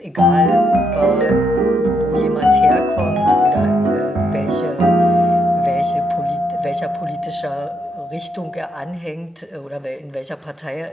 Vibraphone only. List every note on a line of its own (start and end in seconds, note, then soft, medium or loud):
0.19 0.47 G5 medium
0.49 0.73 F5 medium
0.75 0.91 D#5 medium
0.92 1.02 D5 medium
1.03 1.17 C5 medium
1.21 2.27 A#4 medium
2.42 2.68 F#5 loud
2.72 2.99 E5 medium
2.99 3.14 D#5 medium
3.16 3.27 G#5 medium
3.28 3.35 F#5 medium
3.45 4.63 E5 medium
4.80 8.84 F5 medium